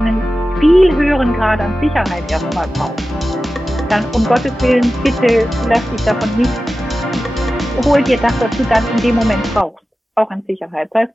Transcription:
Already playing: analog synth bass F1, grand piano F3 A3 C4 F4, analog synth pad F4 A4 D5 A5
0.21 grand piano F3 A3 C4 F4
0.55 grand piano F3 A3 C4 F4
0.90 grand piano F3 A3 C4 F4
1.24 grand piano F3 A3 C4 F4
1.59 grand piano F3 A3 C4 F4
2.05 analog synth bass C2, grand piano E3 G3 C4 D4, supersaw synth C4 D4 E4 G4 D5, analog synth pad E4 C5 D5 G5, kick, snare, closed hi-hat
2.17 closed hi-hat
2.29 analog synth bass C2, open hi-hat
2.40 grand piano E3 G3 C4 D4, supersaw synth C4 D4 E4 G4 E5, closed hi-hat
2.52 analog synth bass C2, kick, snare, closed hi-hat
2.63 supersaw synth C4 D4 E4 G4 G5, closed hi-hat
2.75 analog synth bass C2, grand piano E3 G3 C4 D4, open hi-hat
2.87 closed hi-hat
2.98 analog synth bass C2, supersaw synth C4 D4 E4 G4 G5, kick, snare, closed hi-hat
3.09 grand piano E3 G3 C4 D4, closed hi-hat
3.21 analog synth bass C2, open hi-hat
3.33 supersaw synth C4 D4 E4 G4 E5, closed hi-hat
3.44 analog synth bass C2, grand piano E3 G3 C4 D4, kick, snare, closed hi-hat
3.56 supersaw synth C4 D4 E4 G4 E5, cross-stick, closed hi-hat
3.67 analog synth bass C2, open hi-hat
3.79 cross-stick, closed hi-hat
3.90 analog synth bass C2, grand piano E3 G3 C4 D4, supersaw synth C4 D4 E4 G4 D5, analog synth pad A5, kick, snare, closed hi-hat
4.02 closed hi-hat
4.13 analog synth bass C2, open hi-hat
4.24 grand piano E3 G3 C4 D4, supersaw synth C4 D4 E4 G4 E5, closed hi-hat
4.36 analog synth bass C2, kick, snare, closed hi-hat
4.48 supersaw synth C4 D4 E4 G4 G5, closed hi-hat
4.59 analog synth bass C2, grand piano E3 G3 C4 D4, open hi-hat
4.83 analog synth bass C2, supersaw synth C4 D4 E4 G4 G5, kick, snare, closed hi-hat
4.94 grand piano E3 G3 C4 D4, closed hi-hat
5.06 analog synth bass C2, cross-stick, open hi-hat
5.17 supersaw synth C4 D4 E4 G4 E5, closed hi-hat
5.28 analog synth bass C2, grand piano E3 G3 C4 D4, kick, snare, closed hi-hat
5.40 supersaw synth C4 D4 E4 G4 E5, closed hi-hat
5.52 analog synth bass C2, open hi-hat
5.63 closed hi-hat
5.74 analog synth bass A#1, grand piano A#2 F3 A#3 C4 D4, supersaw synth C4 D4 F4 A#4 D5, analog synth pad F4 A#5, kick, snare, closed hi-hat
5.87 closed hi-hat
5.98 analog synth bass A#1, open hi-hat
6.09 grand piano A#2 F3 A#3 C4 D4, supersaw synth C4 D4 F4 A#4 F5, closed hi-hat
6.21 analog synth bass A#1, kick, snare, closed hi-hat
6.33 supersaw synth C4 D4 F4 A#4 G5, closed hi-hat
6.44 analog synth bass A#1, grand piano A#2 F3 A#3 C4 D4, open hi-hat
6.56 closed hi-hat
6.67 analog synth bass A#1, supersaw synth C4 D4 F4 A#4 G5, kick, snare, closed hi-hat
6.78 grand piano A#2 F3 A#3 C4 D4, closed hi-hat
6.90 analog synth bass A#1, open hi-hat
7.02 supersaw synth C4 D4 F4 A#4 F5, closed hi-hat
7.13 analog synth bass A#1, grand piano A#2 F3 A#3 C4 D4, kick, snare, closed hi-hat
7.25 supersaw synth C4 D4 F4 A#4 F5, cross-stick, closed hi-hat
7.37 analog synth bass A#1, open hi-hat
7.48 cross-stick, closed hi-hat
7.59 analog synth bass A#1, grand piano A#2 F3 A#3 C4 D4, supersaw synth C4 D4 F4 A#4 D5, kick, snare, closed hi-hat
7.71 closed hi-hat
7.83 analog synth bass A#1, open hi-hat
7.94 grand piano A#2 F3 A#3 C4 D4, supersaw synth C4 D4 F4 A#4 F5, closed hi-hat
8.06 analog synth bass A#1, kick, snare, closed hi-hat
8.17 supersaw synth C4 D4 F4 A#4 G5, closed hi-hat
8.28 analog synth bass A#1, grand piano A#2 F3 A#3 C4 D4, open hi-hat
8.40 closed hi-hat
8.52 analog synth bass A#1, supersaw synth C4 D4 F4 A#4 G5, kick, snare, closed hi-hat
8.63 grand piano A#2 F3 A#3 C4 D4, closed hi-hat
8.75 analog synth bass A#1, cross-stick, open hi-hat
8.87 supersaw synth C4 D4 F4 A#4 F5, closed hi-hat
8.97 analog synth bass A#1, grand piano A#2 F3 A#3 C4 D4, kick, snare, closed hi-hat
9.10 supersaw synth C4 D4 F4 A#4 F5, closed hi-hat
9.21 analog synth bass A#1, open hi-hat
9.33 closed hi-hat
9.44 analog synth bass F1, grand piano F3 A3 C4 F4, supersaw synth F4 A4 C5, analog synth pad A4 A5, kick, snare, closed hi-hat, riser
9.56 closed hi-hat

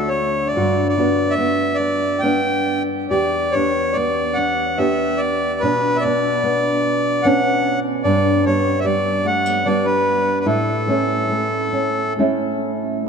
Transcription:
Already playing: nylon-string guitar D2 A3 D4 F#4
0.08 accordion C#5
0.47 accordion D5
0.56 nylon-string guitar G2 F#4
0.89 accordion D5
0.98 nylon-string guitar B3 D4 F#4
1.30 accordion E5
1.38 nylon-string guitar B3
1.74 accordion D5
1.80 nylon-string guitar D4
2.19 nylon-string guitar B3, accordion G5
2.24 nylon-string guitar D4
3.10 nylon-string guitar E2 G4, accordion D5
3.52 nylon-string guitar B3 D4, accordion C#5
3.56 nylon-string guitar G4
3.93 nylon-string guitar B3, accordion D5
4.33 nylon-string guitar D4, accordion F#5
4.77 nylon-string guitar B3 D4 G4, accordion E5
5.17 accordion D5
5.60 nylon-string guitar B2 D4, accordion B4
5.96 accordion D5 E5
6.05 nylon-string guitar B3 D4
6.44 nylon-string guitar B3
7.23 nylon-string guitar B3 C#4 D4, accordion F#5
8.03 nylon-string guitar G2 D4, accordion D5
8.45 nylon-string guitar G3 B3 D4, accordion C#5
8.80 accordion E5
8.84 nylon-string guitar G3, accordion D5
9.25 nylon-string guitar A3, accordion F#5
9.46 nylon-string guitar B3
9.66 nylon-string guitar G3 B3 D4, accordion D5
9.85 accordion B4
10.40 accordion B4
10.46 nylon-string guitar A2 E4, accordion A4
10.88 nylon-string guitar A3 C#4 E4
11.30 nylon-string guitar A3
11.73 nylon-string guitar C#4
12.19 nylon-string guitar A3 C#4 E4

